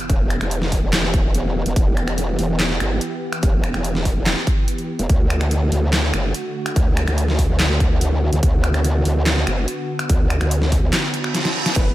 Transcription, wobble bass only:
0.10 E1
0.41 E1
0.83 E1
1.66 E1
1.76 E1
2.39 E1
2.80 G1
3.43 E1
3.74 E1
4.16 E1
4.99 E1
5.10 D2
5.72 D2
6.14 F#1
6.76 D2
7.07 D2
7.49 D2
8.32 D2
8.43 D2
9.05 D2
9.47 F#1
10.10 D2
10.41 D2
10.83 D2
11.76 E1

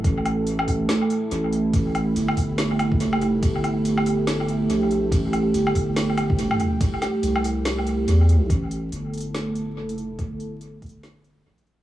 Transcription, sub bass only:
0.04 A1
1.32 A1
1.74 A1
2.16 G1
3.04 F#1
3.29 F1
3.43 G1
4.70 A#1
5.12 A1
5.54 G1
7.23 C2
8.08 E2
8.50 A1
8.92 G1
9.80 F#1
10.05 F1
10.19 G1
11.46 A#1

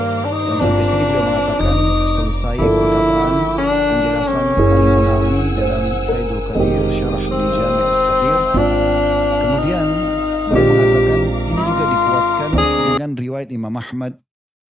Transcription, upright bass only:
Already playing: G2
0.62 G1
1.60 F1
2.59 G1
4.57 F#1
6.55 F1
8.54 G#1
10.51 A#1
11.52 G#1
12.53 D2

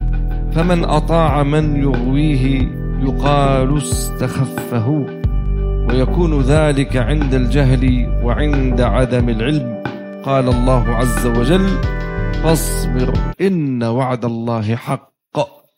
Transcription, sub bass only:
Already playing: E1
1.61 D1
1.79 E1
3.11 E1
3.59 E1
5.24 G1
6.88 D1
7.06 G1
8.38 G1
8.86 G1
10.52 E1
12.16 D1
12.34 E1

